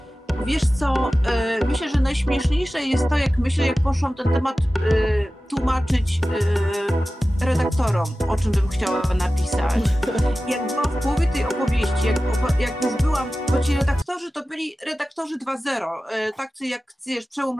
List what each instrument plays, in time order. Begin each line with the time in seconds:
0.29 sub bass A1, tonewheel organ B3 D4 F#4 B4, kick, cross-stick
0.62 sub bass B1, kick
0.95 tonewheel organ B3 D4 F#4 B4, cross-stick
1.13 sub bass B1, kick
1.28 cross-stick
1.61 sub bass B1, tonewheel organ B3 D4 F#4 B4, cross-stick
1.94 sub bass B1, kick
2.27 tonewheel organ B3 D4 F#4 B4
2.44 sub bass G#1, kick
2.93 sub bass D2, tonewheel organ B3 D4 F#4 B4
3.26 sub bass E2, kick
3.59 tonewheel organ B3 E4 G#4 B4
3.77 sub bass E2, kick
4.25 sub bass E2, tonewheel organ B3 E4 G#4 B4
4.58 sub bass E2, kick
4.76 cross-stick
4.90 tonewheel organ B3 E4 G#4 B4, kick
5.09 sub bass C#2
5.56 sub bass D2, tonewheel organ B3 E4 G#4 B4, kick, cross-stick
5.90 sub bass E2, kick, shaker
6.07 shaker
6.22 tonewheel organ B3 E4 G#4 B4, cross-stick, shaker
6.40 sub bass E2, shaker
6.56 cross-stick, shaker
6.74 shaker
6.88 sub bass E2, tonewheel organ B3 E4 G#4 B4, cross-stick, shaker
7.06 shaker
7.22 sub bass E2, kick, high tom, shaker
7.39 shaker
7.54 tonewheel organ B3 E4 G#4 B4, mid tom, shaker
7.72 sub bass C#2, shaker
7.88 mid tom, shaker
8.05 shaker
8.20 sub bass A1, tonewheel organ B3 E4 G#4 B4, floor tom, shaker
8.38 floor tom, shaker
8.54 sub bass B1, analog synth pad B3 D4 F#4, kick, shaker
8.71 shaker
8.86 tonewheel organ B3 D4 F#4 B4, closed hi-hat, shaker
9.04 sub bass C#2, kick, shaker
9.20 shaker
9.37 shaker
9.52 sub bass B1, tonewheel organ B3 D4 F#4 B4, closed hi-hat, shaker
9.70 shaker
9.85 kick, shaker
10.03 cross-stick, shaker
10.18 tonewheel organ B3 D4 F#4 B4, kick, closed hi-hat, shaker
10.36 shaker
10.51 shaker
10.69 shaker
10.84 sub bass A1, tonewheel organ B3 D4 F#4 B4, kick, cross-stick, closed hi-hat, shaker
11.02 shaker
11.17 sub bass B1, kick, shaker
11.35 shaker
11.50 tonewheel organ B3 D4 F#4 B4, cross-stick, closed hi-hat, shaker
11.68 sub bass C#2, kick, shaker
11.83 cross-stick, shaker
12.01 shaker
12.16 sub bass B1, tonewheel organ B3 D4 F#4 B4, cross-stick, closed hi-hat, shaker
12.34 shaker
12.49 kick, shaker
12.66 shaker
12.81 tonewheel organ B3 D4 F#4 B4, closed hi-hat, shaker
12.99 kick, shaker
13.15 shaker
13.33 shaker
13.47 sub bass D2, tonewheel organ B3 D4 F#4 B4, closed hi-hat, shaker
13.65 shaker
13.81 sub bass E2, analog synth pad E3 E4 G#4 B4, kick, shaker
13.98 shaker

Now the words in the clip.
Wiesz co, e, myślę, że najśmieszniejsze jest to, jak myślę, jak poszłam ten temat e, tłumaczyć e, redaktorom, o czym bym chciała napisać. Jak byłam w połowie tej opowieści, jak, jak już byłam, bo ci redaktorzy to byli redaktorzy 2.0, e, tacy jak wiesz, przełom